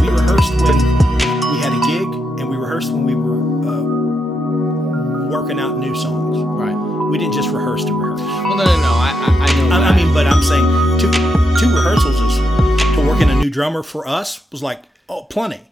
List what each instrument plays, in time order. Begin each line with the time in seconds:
Already playing: 808-style bass B1, ambient pad B2 D#3 A#3 F#4, synth texture A#3 D#5 B5, synth bell C#6
0.08 cross-stick
0.18 closed hi-hat
0.28 closed hi-hat
0.38 808-style bass B1, synth bell B5, kick, closed hi-hat
0.59 closed hi-hat
0.66 cross-stick, closed hi-hat
0.73 closed hi-hat
0.79 closed hi-hat
1.00 808-style bass B1, kick, closed hi-hat
1.21 clap, closed hi-hat
1.42 synth bell C#6, closed hi-hat
1.63 closed hi-hat
1.82 synth bell B5, closed hi-hat
2.04 ambient pad D#3 A#3 C#4 F#4, synth texture F#4 D#5 C#6, synth bell C#6
3.69 synth bell D#6
4.93 synth bell F6
5.14 synth bell D#6
5.35 ambient pad G#3 B3, synth texture G#4 F#5 B5, synth bell C#6
7.00 synth bell B5
8.04 synth bell C#6
8.45 synth bell B5
8.66 808-style bass D#2, ambient pad D#3 A#3 C#4 F#4, synth texture F#4 D#5 C#6, synth bell C#6, kick, crash
9.28 808-style bass D#2, kick
9.49 clap
9.90 808-style bass D#2, kick
10.31 808-style bass D#2, synth bell D#6, kick
11.14 clap
11.35 808-style bass D#2, kick
11.55 synth bell F6
11.76 synth bell D#6
11.97 808-style bass G#1, ambient pad G#3 B3, synth texture G#4 F#5 B5, synth bell C#6, kick
12.59 808-style bass G#1, kick
12.80 clap
13.21 808-style bass G#1, kick